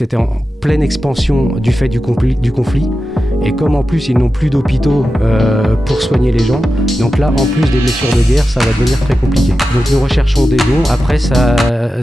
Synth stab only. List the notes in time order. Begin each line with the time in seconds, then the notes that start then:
0.68 F#3 A#3 C#4
0.82 F#3 A#3 D#4
1.32 F#3 A#3 C#4
1.42 F#3 A#3 C#4
2.66 F#3 A#3 C#4
2.81 F#3 A#3 D#4
3.30 F#3 A#3 C#4
3.41 F#3 A#3 C#4
4.65 G3 B3 D4
4.79 G3 B3 E4
5.28 G3 B3 C#4
5.39 G3 B3 D4
6.63 G3 B3 D4
6.77 G3 B3 E4
7.27 G3 B3 C#4
7.37 G3 B3 D4
8.61 F#3 A#3 C#4
8.75 F#3 A#3 D#4
9.25 F#3 A#3 C#4
9.36 F#3 A#3 C#4
10.60 F#3 A#3 C#4
10.74 F#3 A#3 D#4
11.24 F#3 A#3 C#4
11.34 F#3 A#3 C#4